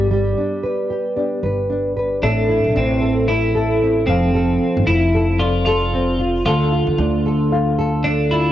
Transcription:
Already playing: G1 B3 G4 D5
0.11 G3
0.38 D4
0.63 B4
0.90 G4
1.16 B3 D4 G4 D5
1.43 G1 B4
1.70 D4
1.97 B4
2.22 A1 A2 C4 D4 A4 E5
2.49 E4
2.64 B1
2.76 A1 C4
3.01 A4
3.27 C4 E4 A4 E5
3.55 A4
3.82 C4
4.07 F1 F3 C4 A4 F5
4.34 F3 A4
4.77 G1
4.87 F1 C4 E4
5.15 A4
5.39 C4 F4 A4 D5
5.66 F4 A4
5.94 C4
6.19 F4
6.45 D2 D3 D4 F4 A4 F5
6.72 F4
6.87 E2
6.98 D2 D4
7.26 A4
7.50 D4 F4 A4 F5
7.79 A4
8.04 D4
8.31 E4 F4

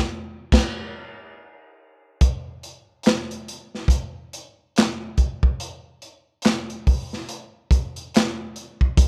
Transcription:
0.52 kick, snare, crash
2.21 kick, closed hi-hat
2.63 closed hi-hat
3.03 snare, clap, closed hi-hat
3.31 closed hi-hat
3.48 closed hi-hat
3.75 snare
3.88 kick, closed hi-hat
4.33 closed hi-hat
4.76 snare, clap, closed hi-hat
5.18 kick, closed hi-hat
5.43 kick
5.60 closed hi-hat
6.02 closed hi-hat
6.42 snare, clap, closed hi-hat
6.70 closed hi-hat
6.87 kick, open hi-hat
7.13 snare
7.29 closed hi-hat
7.71 kick, closed hi-hat
7.96 closed hi-hat
8.14 snare, clap, closed hi-hat
8.56 closed hi-hat
8.81 kick
8.97 kick, closed hi-hat

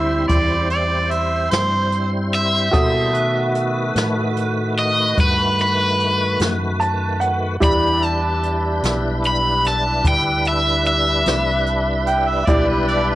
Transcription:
Already playing: D2 G3 C4 E4 C5 D5 E5 B5
0.28 E2 D5, kick, closed hi-hat
0.70 D5, closed hi-hat
1.11 E5, closed hi-hat
1.51 G2 C5, snare, closed hi-hat
1.92 closed hi-hat
2.33 E5, closed hi-hat
2.71 B2 G3 A#3 E4 F#4 A4 C5 D#6, kick, closed hi-hat
3.13 D#3 A3 F#4 B4, closed hi-hat
3.55 closed hi-hat
3.95 A2, snare, closed hi-hat
4.36 closed hi-hat
4.77 D#5, closed hi-hat
5.18 G2 B4, kick, closed hi-hat
5.59 B4, closed hi-hat
6.00 closed hi-hat
6.39 F#2, snare, closed hi-hat
6.80 A5, closed hi-hat
7.20 F#5, closed hi-hat
7.60 E2 G3 D4 E4 G4 B4 D5 B5, kick, closed hi-hat
8.03 A5, closed hi-hat
8.43 closed hi-hat
8.83 B1, snare, closed hi-hat
9.24 B5, closed hi-hat
9.64 A5, snare, closed hi-hat
10.04 D2 G5, kick, closed hi-hat
10.45 E5, closed hi-hat
10.85 E5, closed hi-hat
11.26 C2, snare, closed hi-hat
11.66 closed hi-hat
12.07 G5, closed hi-hat
12.28 E5
12.47 B1 G3 D4 E4 G4 B4 D5, kick, closed hi-hat
12.68 B4
12.87 D5, closed hi-hat
13.09 B4

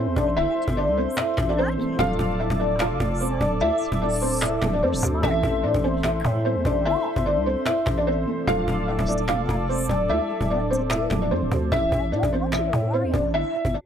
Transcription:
Already playing: E3 A3 C4 A4 C5 E5 C6
0.07 E2
0.16 A1 D4 D5, cajon bass
0.37 G1 E4 E5, cajon slap
0.48 cajon slap
0.57 cajon slap
0.68 G1, cajon bass
0.77 D4 D5, cajon slap
0.88 C2, cajon slap
0.97 C4 C5
1.08 cajon slap
1.17 E4 E5, cajon slap
1.29 cajon slap
1.37 A1, cajon bass, cajon slap
1.49 D4 D5, cajon slap
1.58 C4 C5, cajon slap
1.77 E3 A3 C4 A4, cajon slap
1.95 D1 F3 A3 D5 F5 A5 D6, cajon bass
1.99 D4 F4 A4
2.10 cajon slap
2.19 D1, cajon bass
2.39 E4 E5, cajon slap
2.50 D1, cajon bass
2.60 D4 D5
2.71 cajon slap
2.79 F4 F5, cajon slap
2.91 F1
3.00 F1, cajon bass
3.11 cajon slap
3.21 E1 C4 C5, cajon slap
3.41 D1 D4 D5, cajon bass
3.61 D2 E4 E5, cajon slap
3.72 cajon slap
3.81 cajon slap
3.92 D1, cajon bass
4.02 D4 D5
4.12 cajon slap
4.22 C4 C5
4.33 cajon slap
4.41 E4 E5, cajon slap
4.61 D1 F3 A3 D4 A4, cajon bass, cajon slap
4.73 D4 D5, cajon slap
4.83 F2 C4 C5, cajon slap
4.93 D1
5.03 D2, cajon bass
5.20 A1 E3 A3 C5 E5 C6, cajon bass
5.24 C4 E4 A4
5.34 cajon slap
5.43 A1, cajon bass
5.54 cajon slap
5.63 A2 D4 D5, cajon slap
5.74 A1, cajon bass
5.84 C4 C5, cajon slap
5.95 cajon slap
6.03 E4 E5, cajon slap
6.15 cajon slap
6.25 A2, cajon bass
6.35 cajon slap
6.45 C4 C5, cajon slap
6.56 E2
6.65 A1 D4 D5, cajon bass
6.85 G1 E4 E5, cajon slap
6.96 cajon slap
7.05 cajon slap
7.16 G1, cajon bass
7.26 D4 D5, cajon slap
7.37 C2, cajon slap
7.46 C4 C5
7.57 cajon slap
7.66 E4 E5, cajon slap
7.77 cajon slap
7.86 A1, cajon bass, cajon slap
7.97 D4 D5, cajon slap
8.07 C4 C5, cajon slap
8.25 E3 A3 C4 A4, cajon slap
8.44 D1 F3 A3 A4 D5 F5 A5 D6, cajon bass
8.48 D4 F4 A4
8.58 cajon slap
8.68 D1, cajon bass
8.79 cajon slap
8.88 E4 E5, cajon slap
8.99 D1, cajon bass
9.08 D4 D5
9.19 cajon slap
9.28 F4 F5, cajon slap
9.39 F1
9.49 F1, cajon bass
9.60 cajon slap
9.69 E1 C4 C5, cajon slap
9.89 D1 D4 D5, cajon bass
10.09 D2 E4 E5, cajon slap
10.21 cajon slap
10.30 cajon slap
10.41 D1, cajon bass
10.50 D4 D5
10.61 cajon slap
10.70 C4 C5
10.81 cajon slap
10.90 E4 E5, cajon slap
11.01 cajon slap
11.10 D1 F3 A3 D4 A4, cajon bass, cajon slap
11.22 D4 D5, cajon slap
11.31 F2 C4 C5, cajon slap
11.42 D1
11.52 D2, cajon bass
11.72 A1 E4 E5, cajon bass
11.83 cajon slap
11.92 A1, cajon bass
12.03 cajon slap
12.12 A2 D4 D5, cajon slap
12.23 A1, cajon bass
12.33 C4 C5
12.44 cajon slap
12.52 E4 E5, cajon slap
12.64 cajon slap
12.73 A2, cajon bass
12.84 cajon slap
12.93 C4 C5, cajon slap
13.04 E2
13.14 A1 D4 D5, cajon bass
13.34 G1 E4 E5, cajon slap
13.45 cajon slap
13.54 cajon slap
13.65 G1, cajon bass
13.74 D4 D5, cajon slap

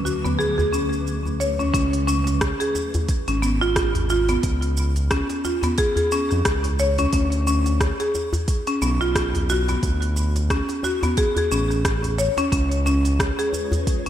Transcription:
Already playing: D2 D3 F#3 A3 B4 D6
0.05 F#4, djembe tone, shaker
0.25 B3, djembe slap, djembe bass, shaker
0.39 G#4, shaker
0.58 G#4, djembe bass, shaker
0.73 C#4, djembe tone, shaker
0.93 shaker
1.07 shaker
1.25 djembe tone, shaker
1.40 C#5, shaker
1.59 C#4, djembe tone, shaker
1.74 C#2 C#4, kick, open hi-hat, shaker
1.93 open hi-hat, shaker
2.07 C#4, djembe slap, shaker
2.27 open hi-hat, djembe slap, shaker
2.41 kick, cross-stick, open hi-hat, shaker
2.60 G#4, open hi-hat, djembe slap, shaker
2.75 djembe tone, shaker
2.94 open hi-hat, djembe slap, djembe bass, shaker
3.08 kick, open hi-hat, shaker
3.28 G#1 C#4, open hi-hat, shaker
3.42 B3, shaker
3.61 F4, shaker
3.76 kick, cross-stick, open hi-hat, shaker
3.95 open hi-hat, djembe bass, shaker
4.10 F4, djembe slap, shaker
4.29 B3, open hi-hat, djembe tone, shaker
4.43 C#2, kick, open hi-hat, shaker
4.62 open hi-hat, shaker
4.77 djembe slap, shaker
4.96 open hi-hat, djembe slap, shaker
5.11 C#4, kick, cross-stick, open hi-hat, shaker
5.29 open hi-hat, djembe slap, shaker
5.45 F4, djembe tone, shaker
5.63 B3, open hi-hat, djembe slap, djembe bass, shaker
5.78 G#4, kick, open hi-hat, shaker
5.96 G#4, open hi-hat, djembe bass, shaker
6.11 C#4, djembe tone, shaker
6.30 F2, cross-stick, shaker
6.45 C#2, kick, cross-stick, open hi-hat, shaker
6.64 open hi-hat, djembe tone, shaker
6.79 C#5, shaker
6.98 C#4, open hi-hat, djembe tone, shaker
7.13 D2 C#4, kick, open hi-hat, shaker
7.32 open hi-hat, shaker
7.47 C#4, djembe slap, shaker
7.66 open hi-hat, djembe slap, shaker
7.80 kick, cross-stick, open hi-hat, shaker
8.00 G#4, open hi-hat, djembe slap, shaker
8.15 djembe tone, shaker
8.33 open hi-hat, djembe slap, djembe bass, shaker
8.48 kick, open hi-hat, shaker
8.67 C#4, open hi-hat, shaker
8.82 B1 B3, shaker
9.01 F4, shaker
9.15 kick, cross-stick, open hi-hat, shaker
9.34 open hi-hat, djembe bass, shaker
9.50 F#4, djembe slap, shaker
9.68 B3, open hi-hat, djembe tone, shaker
9.83 D2, kick, open hi-hat, shaker
10.02 open hi-hat, shaker
10.16 djembe slap, shaker
10.36 open hi-hat, djembe slap, shaker
10.50 C#4, kick, cross-stick, open hi-hat, shaker
10.69 open hi-hat, djembe slap, shaker
10.83 F#4, djembe tone, shaker
11.03 B3, open hi-hat, djembe slap, djembe bass, shaker
11.17 G#4, kick, open hi-hat, shaker
11.36 G#4, open hi-hat, djembe tone, djembe bass, shaker
11.51 A1 C#4, djembe tone, shaker
11.70 cross-stick, shaker
11.85 kick, cross-stick, open hi-hat, shaker
12.03 open hi-hat, djembe tone, shaker
12.18 C#5, shaker
12.37 C#4, open hi-hat, djembe tone, shaker
12.52 C#2 G#3 C#4 F4 B4 C#5, kick, open hi-hat, shaker
12.71 open hi-hat, shaker
12.86 C#4, djembe slap, shaker
13.05 open hi-hat, djembe slap, shaker
13.20 kick, cross-stick, open hi-hat, shaker
13.39 G#4, open hi-hat, djembe slap, shaker
13.53 djembe tone, shaker
13.72 open hi-hat, djembe slap, djembe bass, shaker
13.87 kick, open hi-hat, shaker
14.06 G#1 C#4, open hi-hat, shaker

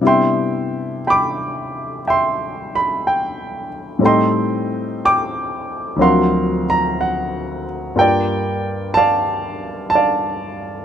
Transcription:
0.01 C3 G3 B3 D4 E4
0.07 E5 G5 C6
1.07 G5 B5 D6
2.07 E5 G5 C6
2.75 B5
3.07 G5
3.99 A2 G3 C4 D#4
4.03 A4 D#5 G5 C6
5.05 G5 D6
5.96 D2 D3 F#3 C4
6.00 F3 A#4 F5 F#5 C6
6.70 A#5
7.01 F#5
7.96 G2 G3 A#3 F4 A#4 G5
8.01 D5
8.94 D5 F5 A5
9.90 A5
9.95 D5 F5

